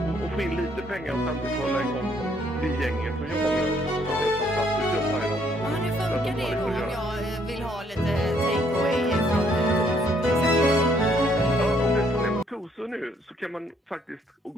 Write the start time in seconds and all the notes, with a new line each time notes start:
Already playing: C#2 E3 E4 F#4 E5
0.14 G#3 G#4
0.33 A#3 A#4
1.07 B1 B2 B3 F#4 B4 D#5
1.44 D#4 D#5
1.63 C#4 C#5
1.82 B3 B4
2.00 G#3 G#4
2.19 D#2 F#3 F#4 B4
2.38 A#3 A#4
2.56 B3 B4
3.31 F#1 D#4 A4 B4 D#5
3.87 F#4 F#5
4.06 A4 B4 A5
4.43 G#1 G#4 E5 G#5
4.80 F#4 F#5
5.01 D#4 D#5
5.20 E4 G#4 E5
5.38 C#4 C#5
5.57 A1 A3 F#4 A4 E5
5.95 C#4 F#4 C#5 E5
6.14 B3 B4
6.34 A#1 A#3 G4 A#4 E5
6.55 F#3 F#4
6.74 B1 G#3 G#4 E5
7.16 E4
7.54 B1 F#4 A4 D#5
7.76 G#4
7.95 E2 E3 G#3 E4 G#4 B4 E5
8.15 E2 G#3 G#4 B4 E5 G#5
8.34 E2 C#4 G#4 B4 C#5 E5 C#6
8.54 E2 B3 G#4 B4 E5 B5
8.73 E2 C#4 G#4 B4 C#5 E5 C#6
8.92 E2 B3 G#4 B4 E5 B5
9.11 E2 F#3 A3 F#4 A4 B4 D#5 A5
9.29 E2 G#3 F#4 G#4 B4 D#5 G#5
9.48 E2 A3 F#4 A4 B4 D#5 A5
9.66 E2 F#4 B4 D#5
9.85 E2 F#4 B4 D#5
10.04 E2 F#4 B4 D#5
10.23 E2 G#3 B3 G#4 B4 E5 B5
10.42 E4 E5 E6
10.61 C#4 C#5 C#6
10.80 B3 B4 B5
10.98 A1 F#3 A3 A4 C#5 F#5 A5
11.18 C#4 C#5 C#6
11.37 B1 B2 G#3 C#4 G#4 B4 C#5 E5 C#6
11.77 B3 G#4 B4 E5 B5
11.97 G#5
12.16 D#3 G#3 F#4 G#4 B4 D#5 G#5 C#6
12.36 F#3 F#4 F#5 B5